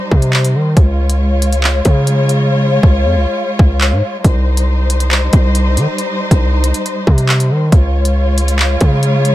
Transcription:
Already playing: string section G3 D#4 C5
0.11 808-style bass C3, kick
0.22 closed hi-hat
0.33 clap
0.45 closed hi-hat
0.55 808-style bass D#3
0.77 808-style bass C#2, string section G#3 F4 C#5, kick, closed hi-hat
1.10 closed hi-hat
1.42 closed hi-hat
1.53 closed hi-hat
1.64 clap
1.85 808-style bass C#3, kick, closed hi-hat
2.07 closed hi-hat
2.29 closed hi-hat
2.83 808-style bass C#2, kick
3.05 808-style bass F2
3.16 808-style bass C#2
3.59 808-style bass C#2, kick
3.81 clap
3.92 808-style bass G#2
4.24 808-style bass C2, string section G3 D#4 C5, kick, closed hi-hat
4.57 closed hi-hat
4.90 closed hi-hat
5.00 closed hi-hat
5.11 clap
5.33 808-style bass C2, kick, closed hi-hat
5.55 closed hi-hat
5.77 808-style bass D#3, closed hi-hat
5.98 closed hi-hat
6.31 808-style bass C2, kick, closed hi-hat
6.64 closed hi-hat
6.74 closed hi-hat
6.86 closed hi-hat
7.07 808-style bass C3, kick
7.18 closed hi-hat
7.29 clap
7.40 closed hi-hat
7.51 808-style bass D#3
7.72 808-style bass C#2, string section G#3 F4 C#5, kick, closed hi-hat
8.05 closed hi-hat
8.38 closed hi-hat
8.48 closed hi-hat
8.59 clap
8.81 808-style bass C#3, kick, closed hi-hat
9.03 closed hi-hat
9.25 closed hi-hat

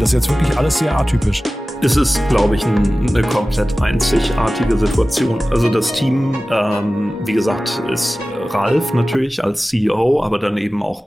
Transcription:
Already playing: ambient pad G#4 A#4 A#5
0.06 sub bass A#1, ambient pad C#4 F4 G#4, kick, closed hi-hat
0.29 grand piano C#4 F4 G#4, open hi-hat
0.44 grand piano C#4 F4 G#4, cross-stick, closed hi-hat
0.52 snare, closed hi-hat
0.75 grand piano C#4 F4 G#4, open hi-hat
0.91 sub bass A#1, cross-stick
0.99 closed hi-hat
1.22 sub bass F1, kick, open hi-hat
1.37 closed hi-hat
1.45 snare, closed hi-hat
1.68 ambient pad C#4 D#4, cross-stick, open hi-hat
1.84 closed hi-hat
1.92 sub bass F#1, kick, closed hi-hat
2.15 grand piano A#3 D#4 G#4, open hi-hat
2.30 grand piano A#3 D#4 F#4, closed hi-hat
2.38 snare, closed hi-hat
2.55 ambient pad A#5
2.61 grand piano A#3 D#4 G#4, open hi-hat
2.77 sub bass F#1, cross-stick
2.85 closed hi-hat
3.08 sub bass C#2, kick, open hi-hat
3.23 grand piano A#3 D#4 G#4, cross-stick, closed hi-hat
3.31 snare, closed hi-hat
3.46 sub bass D#1
3.54 ambient pad F#3 C#4 F5, open hi-hat
3.70 ambient pad C#5, closed hi-hat
3.78 sub bass D#1, kick, closed hi-hat
4.01 grand piano C#4 F4 F#4, open hi-hat
4.16 grand piano C#4 F4 F#4, cross-stick, closed hi-hat
4.24 snare, closed hi-hat
4.47 grand piano C#4 F4 F#4, open hi-hat
4.63 sub bass D#1, cross-stick
4.71 closed hi-hat
4.86 snare
4.94 sub bass A#1, kick, open hi-hat
5.09 closed hi-hat
5.17 snare, closed hi-hat
5.40 sub bass D#1, cross-stick, open hi-hat
5.56 closed hi-hat
5.63 ambient pad G#2 B3 D#4 F#4 A#4, grand piano G#2 B3 D#4 F#4 A#4, violin section D#5
5.87 violin section D#5
6.29 ambient pad G#4
6.33 violin section C#5
6.72 violin section B4
7.50 grand piano A#2 C#4 F4 G#4, ambient pad C#4 F4 G#4
8.19 violin section C#5
8.66 violin section A#4

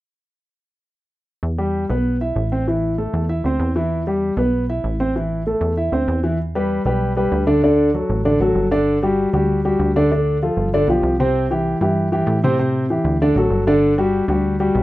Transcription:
1.43 analog synth bass E2
1.58 grand piano G3 G4
1.90 analog synth bass B1, grand piano B3 B4
2.21 grand piano E4 E5
2.36 analog synth bass A1
2.52 grand piano C4 C5
2.68 grand piano E3 E4
2.98 grand piano A3 A4
3.13 analog synth bass E2
3.29 grand piano E4 E5
3.44 analog synth bass D2, grand piano C4 C5
3.59 analog synth bass E2
3.76 grand piano E3 E4
4.07 grand piano G3 G4
4.37 analog synth bass B1, grand piano B3 B4
4.69 grand piano E4 E5
4.84 analog synth bass A1
5.00 grand piano C4 C5
5.16 grand piano E3 E4
5.47 grand piano A3 A4
5.61 analog synth bass E2
5.77 grand piano E4 E5
5.92 analog synth bass D2, grand piano C4 C5
6.08 analog synth bass E2
6.24 grand piano E3 E4
6.55 grand piano G3 G4 B4
6.85 analog synth bass B1, grand piano G3 G4 B4
7.17 grand piano G3 G4 B4
7.32 analog synth bass D2
7.47 grand piano D3 D4 D5
7.63 grand piano D3 D4 D5
7.94 grand piano F#3 F#4 A4
8.09 analog synth bass A1
8.25 grand piano D3 D4 D5
8.40 analog synth bass A1, grand piano F#3 F#4 A4
8.55 analog synth bass G1
8.71 grand piano D3 D4 D5
9.03 grand piano G3 F#4 G4
9.33 analog synth bass D2, grand piano G3 F#4 G4
9.65 grand piano G3 F#4 G4
9.79 analog synth bass D2
9.96 grand piano D3 D4 D5
10.12 grand piano D3 D4 D5
10.43 grand piano F3 F4 A4
10.57 analog synth bass G1
10.74 grand piano D3 D4 D5
10.88 analog synth bass B1, grand piano F3 F4 G4
11.03 analog synth bass C2
11.19 grand piano C3 C4 C5
11.51 grand piano E3 E4 G4
11.81 analog synth bass G2, grand piano E3 E4 G4
12.12 grand piano E3 E4 G4
12.27 analog synth bass A2
12.44 grand piano C3 C4 C5
12.59 grand piano C3 C4 C5
12.90 grand piano E3 E4 G4
13.04 analog synth bass D2
13.22 grand piano D3 D4 D5
13.35 analog synth bass A1, grand piano F#3 F#4 A4
13.51 analog synth bass G1
13.67 grand piano D3 D4 D5
13.98 grand piano G3 F#4 G4
14.28 analog synth bass D2, grand piano G3 F#4 G4
14.60 grand piano G3 F#4 G4
14.75 analog synth bass B1

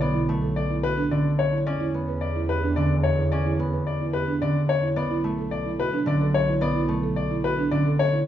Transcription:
Already playing: double bass section B1, harp D3 A3 C#4
0.01 harp B3, grand piano D5
0.14 marimba E4
0.29 harp A3
0.42 marimba A4
0.56 grand piano D5
0.70 marimba E4
0.83 marimba F#4, grand piano B4
0.97 marimba D4
1.11 harp D3, marimba C#4, grand piano D5
1.39 grand piano C#5
1.52 marimba E4
1.66 double bass section E2, harp C#4, grand piano D5
1.80 marimba E4
1.94 harp B3
2.08 marimba B4
2.21 grand piano D5
2.36 marimba E4
2.49 marimba G4, grand piano B4
2.64 marimba D4
2.76 harp D3, grand piano D5
3.03 grand piano C#5
3.18 marimba E4
3.32 harp C#4, grand piano D5
3.46 marimba E4
3.59 harp B3
3.73 marimba B4
3.87 grand piano D5
4.01 marimba E4
4.13 marimba G4, grand piano B4
4.28 marimba D4
4.42 harp D3, marimba C#4, grand piano D5
4.69 grand piano C#5
4.83 marimba E4
4.96 double bass section B1, harp B3, grand piano D5
5.11 marimba E4
5.24 harp A3
5.38 marimba A4
5.51 grand piano D5
5.66 marimba E4
5.79 marimba F#4, grand piano B4
5.93 marimba D4
6.06 harp D3, marimba C#4, grand piano D5
6.21 marimba A4
6.34 grand piano C#5
6.48 marimba E4
6.61 harp B3, grand piano D5
6.76 marimba E4
6.88 harp A3
7.03 marimba A4
7.16 grand piano D5
7.31 marimba E4
7.44 marimba F#4, grand piano B4
7.59 marimba D4
7.71 harp D3, marimba C#4, grand piano D5
7.86 marimba A4
7.99 grand piano C#5
8.13 marimba E4

